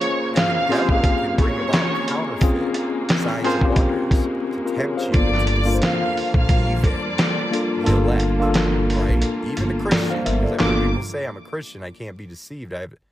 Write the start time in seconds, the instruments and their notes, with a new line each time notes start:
Already playing: string section C#3 G#3 A#3, tine electric piano A#3 C#4 F4 G#4 C5 C#5, violin section C#5 C#6
0.01 closed hi-hat
0.36 violin section F5 F6, snare, closed hi-hat
0.69 tine electric piano C4 C#4 F4 G4, trumpet section F4 G#4 C5, open hi-hat
0.88 tine electric piano A#3 C#4 F4 G#4, violin section F5 F6, kick
1.04 kick, closed hi-hat
1.38 violin section C#5 C#6, kick, closed hi-hat
1.73 snare, closed hi-hat
2.08 closed hi-hat
2.41 tine electric piano C4 C#4 F4 G#4, kick, closed hi-hat
2.74 closed hi-hat
3.09 snare, closed hi-hat
3.43 tine electric piano C4 C#4 F4 A#4, trumpet section F4 G#4 C5, open hi-hat
3.61 tine electric piano C4 C#4 F4 G4, kick
3.76 kick, closed hi-hat
4.11 kick, closed hi-hat
4.65 tine electric piano F4 A#4
4.78 tine electric piano G#4 C#5
4.97 tine electric piano C5 F5
5.10 string section G3 A#3 F4 A4, tine electric piano A#3 D4 F4 A4, violin section D5, closed hi-hat
5.14 upright bass G1, violin section D6, kick
5.34 snare
5.47 closed hi-hat
5.65 tine electric piano A#3 D4 F4 A#4
5.75 tine electric piano C5
5.82 violin section F5 F6, snare, closed hi-hat
6.17 open hi-hat
6.34 upright bass A#1, violin section F5 F6, kick
6.49 upright bass A#1, kick, closed hi-hat
6.84 violin section D5 D6, kick, closed hi-hat
7.18 snare, closed hi-hat
7.51 tine electric piano A#3 D4 F4 A4, closed hi-hat
7.84 upright bass G1, tine electric piano A#3 D4 F4 A4, closed hi-hat
8.20 closed hi-hat
8.40 tine electric piano A#3 D4 F4 A4
8.54 snare, closed hi-hat
8.90 open hi-hat
9.09 upright bass A#1
9.22 closed hi-hat
9.43 muted upright bass stroke
9.57 upright bass G1, closed hi-hat
9.91 tine electric piano A4 D5, snare, closed hi-hat
10.10 tine electric piano C5 F5
10.26 upright bass G1, tine electric piano A#4 E5, closed hi-hat
10.44 tine electric piano A4 D5
10.59 upright bass G1, string section G3 A#3 F4 A4, tine electric piano A#3 D4 F4 A4, violin section D6, snare, clap